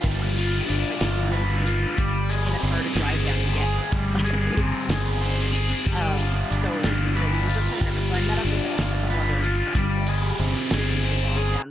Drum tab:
HH |xxxxxx|xxxxxx|xxxxxx|xxxxxx|
SD |---o--|---o--|---o--|---o--|
BD |o-----|o-----|o-o---|o-----|

HH |xxxxxx|xxxxxx|
SD |---o--|---o--|
BD |o-----|o-----|